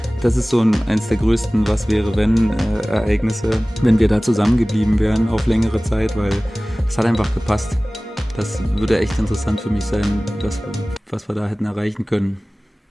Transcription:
Already playing: sub bass C#2, synth texture G#3 G#4, ambient pad A#4 F5 A#5
0.04 closed hi-hat, mid tom, low bongo
0.17 sub bass F1, snare
0.28 sub bass A#1, synth texture F4, kick, closed hi-hat
0.41 low bongo
0.50 snare, closed hi-hat, claves
0.74 kick, snare, clap, closed hi-hat, low bongo
0.97 closed hi-hat, mid tom
1.10 sub bass A#1, snare, low bongo
1.21 kick, closed hi-hat
1.34 claves
1.44 closed hi-hat, mid tom, low bongo
1.56 sub bass A#1, closed hi-hat
1.67 kick, snare, clap, closed hi-hat
1.80 sub bass C#2, snare, mid tom, low bongo
1.90 closed hi-hat
2.03 sub bass F2, snare
2.14 kick, closed hi-hat, low bongo, claves
2.27 sub bass A#1
2.36 snare, closed hi-hat
2.50 low bongo
2.60 kick, clap, closed hi-hat
2.74 snare
2.83 closed hi-hat, mid tom, low bongo
2.96 sub bass A#1, claves
3.07 sub bass A#1, kick, closed hi-hat
3.20 low bongo
3.30 closed hi-hat, mid tom
3.42 sub bass A#1, snare
3.53 kick, snare, clap, open hi-hat, low bongo
3.66 sub bass A#1, snare
3.76 sub bass F1, closed hi-hat, mid tom, claves
3.89 sub bass F1, snare, low bongo
3.99 sub bass A#1, synth texture G#4, kick, closed hi-hat, low bongo
4.22 snare, closed hi-hat
4.36 low bongo
4.46 kick, snare, clap, closed hi-hat
4.50 ambient pad D#6
4.69 closed hi-hat, mid tom, low bongo, claves
4.82 sub bass A#1, snare
4.93 kick, closed hi-hat
5.06 low bongo
5.16 closed hi-hat, mid tom
5.29 sub bass A#1, closed hi-hat
5.39 kick, snare, clap, closed hi-hat, low bongo
5.52 sub bass C#2, snare, mid tom, claves
5.62 closed hi-hat
5.75 sub bass F2, snare, low bongo
5.85 kick, closed hi-hat
5.99 sub bass A#1
6.08 closed hi-hat, low bongo
6.31 kick, snare, clap, closed hi-hat, claves
6.45 low bongo
6.55 closed hi-hat, mid tom
6.68 sub bass A#1
6.79 sub bass A#1, kick, closed hi-hat, low bongo
7.01 closed hi-hat, mid tom
7.15 sub bass A#1, snare, low bongo, claves
7.25 kick, snare, clap, open hi-hat
7.38 sub bass C#2, snare
7.48 closed hi-hat, mid tom, low bongo
7.61 sub bass F1, snare
7.72 sub bass A#1, synth texture C#4, kick, closed hi-hat
7.85 low bongo
7.95 snare, closed hi-hat, claves
8.17 kick, snare, clap, closed hi-hat, low bongo
8.41 closed hi-hat, mid tom
8.54 sub bass A#1, snare, low bongo
8.65 kick, closed hi-hat
8.78 claves
8.88 closed hi-hat, mid tom, low bongo
9.01 sub bass A#1, closed hi-hat
9.11 kick, snare, clap, closed hi-hat
9.24 sub bass C#2, snare, mid tom, low bongo
9.34 closed hi-hat
9.47 sub bass F2, snare
9.58 closed hi-hat, low bongo, claves
9.71 sub bass A#1
9.81 closed hi-hat
9.94 closed hi-hat, low bongo
10.04 snare, clap, closed hi-hat
10.27 closed hi-hat, mid tom, low bongo
10.40 sub bass A#1, claves
10.51 sub bass A#1, snare, closed hi-hat
10.64 low bongo
10.74 snare, closed hi-hat, mid tom
10.87 sub bass A#1

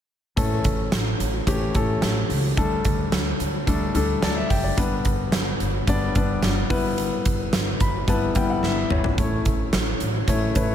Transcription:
0.36 upright bass A1, grand piano E3 A3 C#4 A4, kick, closed hi-hat
0.64 upright bass A1, kick, closed hi-hat
0.92 upright bass A1, snare, closed hi-hat
1.20 upright bass A1, closed hi-hat
1.47 upright bass A1, grand piano E3 A3 C#4 G4, kick, closed hi-hat
1.74 upright bass A1, grand piano E3 A3 C#4 A4, kick, closed hi-hat
2.02 upright bass A1, snare, closed hi-hat
2.29 upright bass C#2, open hi-hat
2.57 upright bass D2, grand piano G3 A3 D4 A4, kick, closed hi-hat
2.85 upright bass D2, kick, closed hi-hat
3.12 upright bass D2, snare, closed hi-hat
3.40 upright bass D2, closed hi-hat
3.67 upright bass D2, grand piano G3 A3 D4 A4, kick, closed hi-hat
3.94 upright bass D2, grand piano G3 A3 D4 A4, closed hi-hat
4.22 upright bass D2, grand piano D5 A5, snare, closed hi-hat
4.37 grand piano E5
4.50 upright bass F#1, grand piano G5, kick, open hi-hat
4.64 grand piano D5
4.77 upright bass G1, grand piano G3 B3 D4 B4, kick, closed hi-hat
5.05 upright bass G1, kick, closed hi-hat
5.32 upright bass G1, snare, closed hi-hat
5.60 upright bass G1, closed hi-hat
5.87 upright bass G1, grand piano G3 B3 D4 D5, kick, closed hi-hat
6.15 upright bass G1, grand piano G3 B3 D4 B4, kick, closed hi-hat
6.42 upright bass G1, snare, closed hi-hat
6.70 upright bass G1, grand piano G3 B3 E4 B4, kick, open hi-hat
6.98 closed hi-hat
7.25 upright bass G1, kick, closed hi-hat
7.53 upright bass G1, snare, closed hi-hat
7.80 upright bass G1, grand piano B5, kick, closed hi-hat
8.08 upright bass G1, grand piano G3 B3 E4 B4 A5, kick, closed hi-hat
8.35 upright bass G1, grand piano G3 B3 E4 B4 G5, kick, closed hi-hat
8.50 grand piano F#5
8.63 upright bass G1, grand piano E5, snare
8.90 upright bass G1, grand piano C#5, mid tom
9.04 floor tom
9.18 upright bass A1, grand piano A3 C#4 E4 C#5, kick, closed hi-hat
9.45 upright bass A1, kick, closed hi-hat
9.73 upright bass A1, snare, closed hi-hat
10.00 upright bass A1, closed hi-hat
10.28 upright bass A1, grand piano A3 C#4 E4 C#5, kick, closed hi-hat
10.55 upright bass A1, grand piano A3 C#4 E4 B4, kick, closed hi-hat
10.63 grand piano C#5

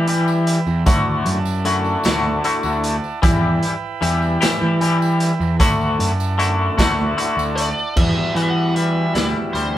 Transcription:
Already playing: picked electric bass E3, transistor combo organ E4 B4 G5 B5
0.07 clean electric guitar E3 G3 E4 G4, closed hi-hat
0.28 tambourine
0.47 closed hi-hat
0.67 picked electric bass E2, tambourine
0.86 picked electric bass D2, clean electric guitar D3 A3 E4 F#4, transistor combo organ D5 F#5 A5, kick, closed hi-hat, tambourine
1.26 picked electric bass F#2, closed hi-hat
1.45 tambourine
1.65 clean electric guitar D3 A3 E4 F#4, closed hi-hat
1.84 tambourine
2.03 picked electric bass D2, clean electric guitar D3 A3 E4 F#4, snare, closed hi-hat, tambourine
2.44 clean electric guitar D3 A3 E4 F#4, closed hi-hat
2.63 picked electric bass D2, tambourine
2.84 closed hi-hat
3.04 tambourine
3.22 picked electric bass E2, clean electric guitar E3 G3 E4 G4, transistor combo organ B4 G5 B5, kick, closed hi-hat, tambourine
3.63 closed hi-hat
4.01 picked electric bass E2, clean electric guitar E3 G3 E4 G4, closed hi-hat
4.22 tambourine
4.41 clean electric guitar E3 G3 E4 G4, snare, closed hi-hat, tambourine
4.62 picked electric bass E3
4.81 clean electric guitar E3 G3 E4 G4, closed hi-hat
5.02 tambourine
5.20 closed hi-hat
5.40 picked electric bass E2, tambourine
5.60 picked electric bass D2, clean electric guitar D3 A3 E4 F#4, transistor combo organ E4 D5 F#5 A5, kick, closed hi-hat, tambourine
5.81 tambourine
5.99 picked electric bass F#2, closed hi-hat
6.20 tambourine
6.38 clean electric guitar D3 A3 E4 F#4, closed hi-hat
6.78 picked electric bass D2, clean electric guitar D3 A3 E4 F#4, kick, snare, closed hi-hat, tambourine
7.17 clean electric guitar D3 A3 E4 F#4, closed hi-hat
7.37 picked electric bass D2, tambourine
7.56 lead electric guitar D5, closed hi-hat, tambourine
7.78 tambourine
7.96 clean electric guitar E2, picked electric bass E2, transistor combo organ G3 E4 F#4 B5, lead electric guitar E5, kick, crash
8.35 picked electric bass E3, clean electric guitar E3, lead electric guitar F#5, closed hi-hat
8.43 lead electric guitar E5
8.50 lead electric guitar F#5
8.76 clean electric guitar G3, lead electric guitar E5, closed hi-hat
9.14 picked electric bass D2, clean electric guitar E4, lead electric guitar D5, snare, closed hi-hat
9.53 picked electric bass D2, clean electric guitar G3, lead electric guitar C5, closed hi-hat

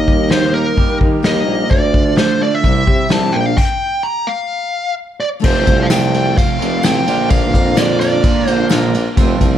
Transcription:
Already playing: tuba D#2, steel-string acoustic guitar D#3 A#3 D#4 G4 A#4, clean electric guitar D#3, accordion A#3 D#4 G4 A#4, lead electric guitar D#5
0.08 clean electric guitar G3, kick
0.16 steel-string acoustic guitar D#4 G4 A#4
0.28 steel-string acoustic guitar D#3 A#3 D#4 G4 A#4, clean electric guitar A#3, lead electric guitar C5, snare, open hi-hat
0.52 steel-string acoustic guitar A#3 D#4 G4 A#4, clean electric guitar D#4, lead electric guitar A#4
0.74 steel-string acoustic guitar A#3 D#4 G4, kick, open hi-hat
0.78 clean electric guitar G4, steel-string acoustic guitar A#4
0.89 steel-string acoustic guitar D#4 G4 A#4
1.01 tuba D#3, clean electric guitar D#4, kick
1.23 tuba D#2, steel-string acoustic guitar D#3 A#3 D#4 G4 A#4, clean electric guitar G3, lead electric guitar D#5, snare, open hi-hat
1.45 tuba A#1, steel-string acoustic guitar A#3 D#4 G4 A#4, clean electric guitar A#3
1.58 steel-string acoustic guitar D#4 G4 A#4
1.68 tuba D2, steel-string acoustic guitar D3 A3 D4 F4 A4, clean electric guitar D3, accordion A3 D4 F4 A4, lead electric guitar D5, kick, open hi-hat
1.94 clean electric guitar D3, kick
2.05 steel-string acoustic guitar D4 F4 A4
2.15 steel-string acoustic guitar D3 A3 D4 F4 A4, clean electric guitar A3, lead electric guitar C5, snare, open hi-hat
2.40 steel-string acoustic guitar A3 D4 F4 A4, clean electric guitar D4, lead electric guitar D5
2.55 lead electric guitar E5
2.62 tuba C2, clean electric guitar C3, steel-string acoustic guitar G3 C4 E4 C5, accordion G3 C4 E4 G4, kick, open hi-hat
2.74 steel-string acoustic guitar G3 C4 E4 C5
2.87 tuba C3, clean electric guitar C4, kick
3.09 tuba C2, steel-string acoustic guitar C3 E3 G3 C4 E4 C5, clean electric guitar E3, lead electric guitar A5, snare, open hi-hat
3.32 tuba A#1, clean electric guitar A#2, steel-string acoustic guitar G3 D4 G4 A#4, lead electric guitar G5
3.43 steel-string acoustic guitar G3 D4 G4 A#4, lead electric guitar F5
3.58 lead electric guitar G5, kick, crash
4.03 lead electric guitar A#5
4.27 lead electric guitar F5
5.20 lead electric guitar D5
5.40 clean electric guitar F2 C3, steel-string acoustic guitar F3 A3 C4 F4 A4, accordion A3 C4 F4 A4
5.44 tuba F1, clean electric guitar F3 A3 C4 F4, lead electric guitar C5, kick, crash
5.52 steel-string acoustic guitar C4 F4 A4
5.64 tuba C2, steel-string acoustic guitar A3 C4 F4 A4, kick, ride
5.76 steel-string acoustic guitar C4 F4 A4
5.82 lead electric guitar F5
5.90 steel-string acoustic guitar F3 A3 C4 F4 A4, lead electric guitar G5, snare, ride, tambourine
6.13 steel-string acoustic guitar A3 C4 F4 A4, ride
6.25 steel-string acoustic guitar C4 F4 A4
6.38 lead electric guitar F5, kick, ride
6.59 tuba F1, clean electric guitar F2 C3 F3 A3 C4 F4, steel-string acoustic guitar A3 C4 F4 A4, ride
6.70 steel-string acoustic guitar C4 F4 A4
6.82 tuba A1, clean electric guitar F2 C3 F3 A3 C4 F4, steel-string acoustic guitar F3 A3 C4 F4 A4, lead electric guitar G5, snare, ride, tambourine
7.06 tuba A#1, clean electric guitar A#2 D3 A#3 D4 F4, steel-string acoustic guitar A#3 D4 F4 A#4, accordion A#3 D4 F4 A#4, ride
7.28 steel-string acoustic guitar A#2 F3 A#3 D4 F4 A#4, lead electric guitar F5, kick, ride
7.41 steel-string acoustic guitar D4 F4 A#4
7.46 steel-string acoustic guitar A#3
7.53 tuba F2, steel-string acoustic guitar A#3 D4 F4 A#4, kick, ride
7.64 steel-string acoustic guitar A#3 D4 F4 A#4
7.74 steel-string acoustic guitar A#2 F3 A#3 D4 F4 A#4, lead electric guitar D5, snare, ride, tambourine
7.99 steel-string acoustic guitar A#3 D4 F4 A#4, lead electric guitar D5, ride
8.11 steel-string acoustic guitar A#3 D4 F4 A#4
8.23 clean electric guitar A#2 D3 A#3 D4 F4, kick, ride
8.45 tuba A#1, clean electric guitar A#2 D3 A#3 D4 F4, steel-string acoustic guitar A#3 D4 F4 A#4, lead electric guitar C5, ride
8.56 steel-string acoustic guitar A#3 D4 F4 A#4
8.69 tuba A#1, steel-string acoustic guitar A#2 F3 A#3 D4 F4 A#4, snare, ride, tambourine
8.94 steel-string acoustic guitar A#3 D4 F4 A#4, ride
9.16 tuba F1, clean electric guitar F2 C3 F3 A3 C4 F4, steel-string acoustic guitar F3 A3 C4, accordion C4 F4 A4 C5, kick, ride
9.20 steel-string acoustic guitar F4 C5
9.28 steel-string acoustic guitar C4 F4 C5
9.39 tuba C2, steel-string acoustic guitar A3 C4 F4, kick, ride
9.51 steel-string acoustic guitar C4 F4 C5

